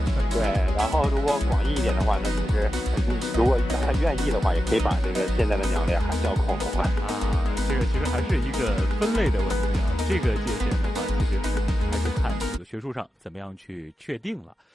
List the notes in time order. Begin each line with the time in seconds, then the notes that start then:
Already playing: C#2 E3 G#3 B3
0.06 G#3 C#4 E4 C#5, kick, snare, closed hi-hat, tambourine
0.19 G#1 G#3, closed hi-hat, tambourine
0.31 G#3 C#4 E4 C#5, open hi-hat, tambourine
0.44 E4, cross-stick, closed hi-hat, tambourine
0.55 C#2 G#3 C#4 E4 C#5, kick, closed hi-hat, tambourine
0.68 G#3, closed hi-hat, tambourine
0.79 G#3 C#4 E4 C#5, open hi-hat, tambourine
0.92 C#2, closed hi-hat, tambourine
1.04 G#3 C#4 E4 D#5, kick, snare, closed hi-hat, tambourine
1.17 cross-stick, closed hi-hat, tambourine
1.28 G#3 C#4 E4 G#4 C#5, open hi-hat, tambourine
1.40 B1, closed hi-hat, tambourine
1.52 D#3 F#3 B3 D#4 B4, kick, closed hi-hat, tambourine
1.65 F#3, closed hi-hat, tambourine
1.76 B1 F#3 B3 D#4 C#5, open hi-hat, tambourine
1.89 D#4, cross-stick, closed hi-hat, tambourine
2.00 F#3 B3 D#4 B4, kick, snare, closed hi-hat, tambourine
2.13 F#1 F#3, closed hi-hat, tambourine
2.25 F#3 B3 D#4 B4, open hi-hat, tambourine
2.37 cross-stick, closed hi-hat, tambourine
2.48 B1 F#3 B3 D#4 B4, kick, closed hi-hat, tambourine
2.62 closed hi-hat, tambourine
2.73 F#3 B3 D#4 F#4 B4, open hi-hat, tambourine
2.86 B1, closed hi-hat, tambourine
2.97 F#3 B3 D#4 C#5, kick, snare, closed hi-hat, tambourine
3.10 F#3, cross-stick, closed hi-hat, tambourine
3.21 F#3 B3 D#4 B4, open hi-hat, tambourine
3.34 B1 D#4, closed hi-hat, tambourine
3.46 F#3 B3 D#4 B4, kick, closed hi-hat, tambourine
3.58 F#3, closed hi-hat, tambourine
3.70 B1 F#3 B3 D#4 C#5, open hi-hat, tambourine
3.83 cross-stick, closed hi-hat, tambourine
3.94 F#3 B3 D#4 B4, kick, snare, closed hi-hat, tambourine
4.07 F#1, closed hi-hat, tambourine
4.18 F#3 B3 D#4 F#4 B4, open hi-hat, tambourine
4.31 cross-stick, closed hi-hat, tambourine
4.42 B1 F#3 B3 D#4 B4, kick, closed hi-hat, tambourine
4.55 F#3, closed hi-hat, tambourine
4.67 F#3 B3 D#4 B4, open hi-hat, tambourine
4.79 B1 D#4, closed hi-hat, tambourine
4.91 F#3 B3 D#4 C#5, kick, snare, closed hi-hat, tambourine
5.03 F#3, cross-stick, closed hi-hat, tambourine
5.15 F#3 B3 D#4 B4, open hi-hat, tambourine
5.27 G#1, closed hi-hat, tambourine
5.39 G#3 A#3 B3 D#4 A#4, kick, closed hi-hat, tambourine
5.52 closed hi-hat, tambourine
5.63 G#1 G#3 B3 D#4 B4, open hi-hat, tambourine
5.76 cross-stick, closed hi-hat, tambourine
5.87 G#3 B3 D#4 A#4, kick, snare, closed hi-hat, tambourine
6.00 D#2 G#3, closed hi-hat, tambourine
6.12 G#3 B3 D#4 A#4, open hi-hat, tambourine
6.25 B3, cross-stick, closed hi-hat, tambourine
6.36 G#1 G#3 B3 D#4 A#4, kick, closed hi-hat, tambourine
6.49 G#3, closed hi-hat, tambourine
6.60 G#3 B3 D#4 A#4, open hi-hat, tambourine
6.73 G#1, closed hi-hat, tambourine
6.84 G#3 B3 D#4 B4, kick, snare, closed hi-hat, tambourine
6.97 cross-stick, closed hi-hat, tambourine
7.08 G#3 B3 D#4 A#4, open hi-hat, tambourine
7.21 G#1, closed hi-hat, tambourine
7.32 G#3 B3 D#4 A#4, kick, closed hi-hat, tambourine
7.46 G#3, closed hi-hat, tambourine
7.57 G#1 G#3 B3 D#4 B4, open hi-hat, tambourine
7.70 B3, cross-stick, closed hi-hat, tambourine
7.81 G#3 B3 D#4 A#4, kick, snare, closed hi-hat, tambourine
7.93 D#2 G#3, closed hi-hat, tambourine
8.05 G#3 B3 D#4 A#4, open hi-hat, tambourine
8.17 cross-stick, closed hi-hat, tambourine
8.29 G#1 G#3 B3 D#4 A#4, kick, closed hi-hat, tambourine
8.42 closed hi-hat, tambourine
8.53 G#3 B3 D#4 A#4, open hi-hat, tambourine
8.67 G#1, closed hi-hat, tambourine
8.78 G#3 B3 D#4 B4, kick, snare, closed hi-hat, tambourine
8.90 G#3, cross-stick, closed hi-hat, tambourine
9.02 G#3 B3 D#4 A#4, open hi-hat, tambourine
9.14 G#1 B3, closed hi-hat, tambourine
9.26 G#3 B3 D#4 A#4, kick, closed hi-hat, tambourine
9.39 G#3, closed hi-hat, tambourine
9.50 G#1 G#3 B3 D#4 B4, open hi-hat, tambourine
9.63 cross-stick, closed hi-hat, tambourine
9.74 G#3 B3 D#4 A#4, kick, snare, closed hi-hat, tambourine
9.87 D#2, closed hi-hat, tambourine
9.99 G#3 B3 D#4 A#4, open hi-hat, tambourine
10.12 cross-stick, closed hi-hat, tambourine
10.23 G#1 G#3 B3 D#4 A#4, kick, closed hi-hat, tambourine
10.36 G#3, closed hi-hat, tambourine
10.47 G#3 B3 D#4 A#4, open hi-hat, tambourine
10.60 G#1 B3, closed hi-hat, tambourine
10.71 G#3 B3 D#4 B4, kick, snare, closed hi-hat, tambourine
10.84 G#3, cross-stick, closed hi-hat, tambourine
10.95 G#3 B3 D#4 A#4, open hi-hat, tambourine
11.08 G#1, closed hi-hat, tambourine
11.20 G#3 B3 D#4 A#4, kick, closed hi-hat, tambourine
11.32 closed hi-hat, tambourine
11.44 G#1 G#3 B3 D#4 B4, open hi-hat, tambourine
11.57 cross-stick, closed hi-hat, tambourine
11.68 G#3 B3 D#4 A#4, kick, snare, closed hi-hat, tambourine
11.81 D#2 G#3, closed hi-hat, tambourine
11.92 G#3 B3 D#4 A#4, open hi-hat, tambourine
12.05 B3, cross-stick, open hi-hat, tambourine
12.16 G#1 G#3 B3 D#4 A#4, kick, closed hi-hat, tambourine
12.30 G#3, closed hi-hat, tambourine
12.40 G#3 B3 D#4 A#4, open hi-hat, tambourine
12.54 G#1, closed hi-hat, tambourine